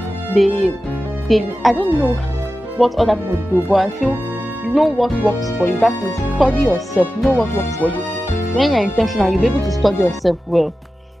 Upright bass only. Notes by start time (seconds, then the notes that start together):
Already playing: F2
0.84 C#2
1.92 C2
2.98 F2
3.33 F2
4.03 A#1
5.10 A#1
6.18 F#1
7.23 D#2
8.29 F2
9.00 F2
9.19 D#2
9.35 C#2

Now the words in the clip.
they they I don't know what other people do, but I feel know what works for you. That is study yourself, know what works for you. When you're intentional, you'll be able to study yourself well.